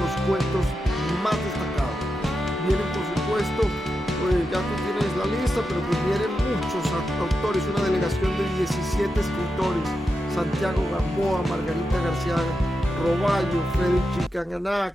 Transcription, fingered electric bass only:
0.16 C2
0.40 C2
0.86 D2
1.32 D2
1.55 D2
1.78 D2
2.00 D2
2.24 D2
2.70 D2
3.16 D2
3.39 D2
3.62 D2
3.86 D2
4.08 D2
4.31 D2
4.54 D2
5.00 D2
5.23 D2
5.47 D2
5.70 D2
5.93 D2
6.39 D2
6.86 D2
7.08 D2
7.31 D2
7.54 D2
7.78 D2
8.24 D2
8.70 D2
8.93 D2
9.15 D2
9.39 D2
9.61 D2
9.85 D2
10.07 D2
10.54 D2
10.77 D2
10.99 D2
11.22 D2
11.45 D2
11.68 D2
11.91 C2
12.38 C2
12.60 C2
12.83 C2
13.07 C2
13.29 C2
13.52 C2
13.74 C2
14.20 C2

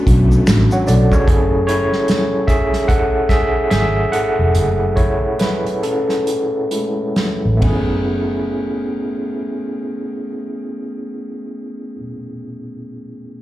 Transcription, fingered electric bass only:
0.08 B1
0.49 A1
0.89 B1
1.12 C#2
1.28 F#1
3.72 G#1
4.39 F1
4.56 F#1
7.45 A1
7.62 F#1

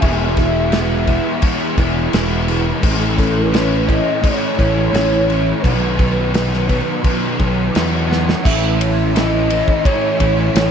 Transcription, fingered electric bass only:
0.03 E1
1.77 E1
2.14 E1
2.83 A1
4.59 A1
4.94 A1
5.65 B1
7.40 B1
7.76 E2
8.46 A1
10.21 A1
10.55 A1

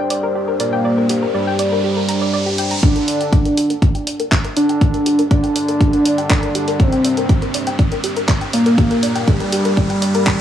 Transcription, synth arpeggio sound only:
0.10 D5
0.23 A#4
0.35 G4
0.48 A#4
0.60 D5
0.73 G5
0.85 D5
0.98 A#4
1.10 G4
1.22 A#4
1.34 D5
1.47 G5
1.59 D5
1.72 A#4
1.84 G4
1.97 A#4
2.09 A#5
2.21 D5
2.34 D5
2.46 G4
2.58 G5
2.71 A#5
2.83 G4
2.96 A#4
3.08 D5
3.21 G5
3.33 D5
3.45 A#4
3.57 G4
3.70 A#4
3.82 D5
3.95 G5
4.07 D5
4.20 A#4
4.32 G4
4.45 A#4
4.57 D5
4.69 G5
4.82 D5
4.94 A#4
5.06 G4
5.19 A#4
5.31 D5
5.44 G5
5.56 D5
5.69 A#4
5.81 G4
5.93 A#4
6.05 D5
6.18 G5
6.30 D5
6.43 A#4
6.55 G4
6.68 A#4
6.80 D5
6.93 G5
7.05 D5
7.17 A#4
7.29 G4
7.42 A#4
7.54 D5
7.67 G5
7.79 D5
7.92 A#4
8.04 G4
8.17 A#4
8.29 D5
8.41 G5
8.53 D5
8.66 A#4
8.78 G4
8.91 A#4
9.03 D5
9.15 G5
9.28 D5
9.40 A#4
9.52 G4
9.65 A#4
9.77 D5
9.90 G5
10.02 D5
10.15 A#4
10.27 G5

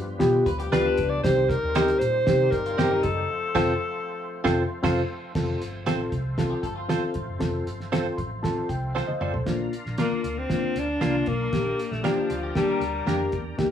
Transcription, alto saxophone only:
0.72 B4
1.10 D5
1.23 C5
1.49 A#4
1.99 C5
2.51 A#4
3.03 A4
10.01 A#3
10.39 C4
10.79 D4
11.28 A#3
11.91 A3
12.05 F3
12.56 G3
13.08 A#3

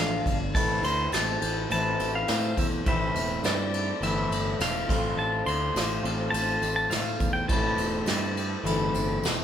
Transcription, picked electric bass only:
Already playing: A1
0.26 G1
0.54 A1
0.82 D2
1.12 A1
1.42 A1
1.70 A1
2.00 A1
2.29 A2
2.58 E2
2.86 A1
3.15 E1
3.43 G2
4.01 G1
4.30 G1
4.59 E1
4.89 A1
5.17 A1
5.46 D2
5.74 A1
6.03 A1
6.32 A1
6.62 A1
6.91 A2
7.20 E2
7.50 A1
7.76 E1
8.06 G2
8.64 G1
8.94 G1
9.23 E1

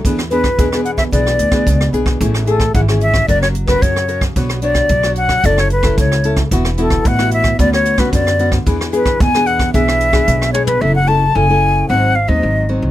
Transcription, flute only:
0.30 B4
0.85 F#5
0.97 E5
1.12 D5
2.48 A4
2.75 F#5
3.02 E5
3.28 D5
3.42 C#5
3.67 B4
3.82 C#5
4.63 D5
5.17 F#5
5.46 D5
5.60 C#5
5.72 B4
6.00 C#5
6.80 A4
7.07 F#5
7.33 E5
7.60 D5
7.74 C#5
7.99 B4
8.13 D5
8.95 B4
9.21 G#5
9.47 F#5
9.74 E5
10.53 C#5
10.66 B4
10.81 E5
10.95 F#5
11.08 A5
11.36 G#5
11.89 F#5
12.15 F5
12.28 D#5

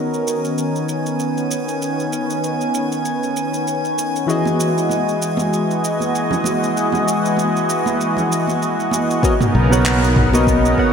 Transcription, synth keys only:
Already playing: B3 F#4 A#4 C#5 D#5
4.26 E3 E4 F#4 G#4 D#5
9.23 B3 F#4 A#4 C#5 D#5
9.70 B3 F#4 A#4 C#5 F#5
10.32 B3 F#4 A#4 C#5 D#5
10.77 B3 F#4 A#4 C#5 F#5

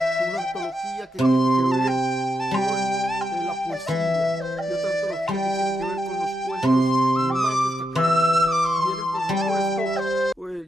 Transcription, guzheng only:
Already playing: E3
1.19 C3
2.51 G3
3.88 E3
5.29 G3
6.63 C3
7.95 E3
9.29 G3

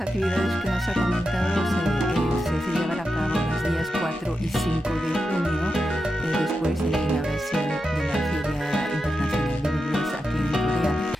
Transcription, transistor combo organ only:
0.22 F5 G#5
0.67 F5 A#5
0.81 F#5 A#5
0.96 F5 A#5
1.12 D#5 F#5
1.27 F5 G#5
2.47 A#3 D#4
2.76 D#4 F#4
2.91 C#4 F4
3.06 D#4 F#4
3.36 D#4 G#4
3.51 F#4 A#4
4.85 B3 D#4
5.16 D#4 F#4
5.31 C#4 F4
5.46 D#4 F#4
5.75 D#4 G#4
5.90 F#4 A#4
7.24 G#4 C#5
7.54 B4 D#5
7.70 A#4 C#5
7.85 B4 D#5
7.99 A#4 C#5
8.15 G#4 B4
8.45 D#4 A#4
8.60 G#4 B4
8.90 G#4 B4
9.05 D#4 G#4
9.65 A#3 D#4
9.95 D#4 F#4
10.09 F#4 A#4
10.25 A#3 D#4

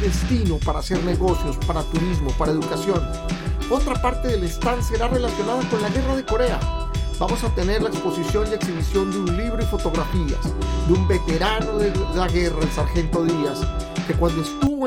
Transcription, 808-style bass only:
Already playing: B1
0.29 E2
0.47 E1
1.29 E1
2.29 E1
2.96 G1
3.96 E1
4.96 E1
5.95 B1
6.29 E1
6.62 E1
7.63 E1
8.29 G1
9.28 E1
10.29 E1
10.62 B1
10.95 E2
11.13 E1
11.95 E1
12.95 E1
13.62 G1
14.62 E1

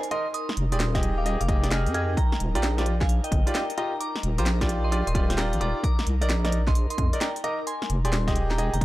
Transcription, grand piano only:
0.11 D#4 A#4 D#5
0.72 G4 G#4 D5
0.95 G4 G#4 D#5
1.26 G4 G#4 D#5
1.49 G4 G#4 D#5
1.64 G4 G#4 D5
1.71 G4 G#4 D#5
1.94 G4 G#4 D#5
2.55 F4 G4 D5
2.78 F4 G4 D5
3.47 F4 G4 D5
3.78 F4 G4 D#5
4.38 F4 G4 C5
4.61 F4 G4 D5
4.92 F4 G4 D5
5.15 F4 G4 D5
5.30 F4 G4 C5
5.38 F4 G4 D5
5.61 F4 G4 D5
6.21 D#4 A#4 D5
6.44 D#4 A#4 D5
7.13 D#4 A#4 D5
7.44 D#4 A#4 D#5
8.05 G4 G#4 D5
8.28 G4 G#4 D#5
8.58 G4 G#4 D#5

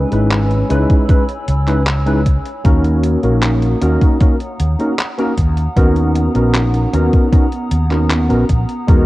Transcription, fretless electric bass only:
0.12 G#1
0.70 C#2
1.48 C#2
2.65 D#2
3.24 A#1
3.82 D#2
4.60 D#2
5.38 D#2
5.77 D#2
6.35 A#1
6.93 D#2
7.71 D#2
8.30 A#1
8.49 A#1
8.88 E2

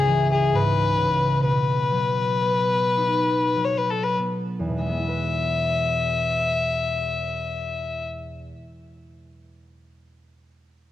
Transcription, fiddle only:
Already playing: G#4
0.32 G#4
0.55 B4
1.45 B4
3.64 C#5
3.78 B4
3.90 A4
4.04 B4
4.84 E5

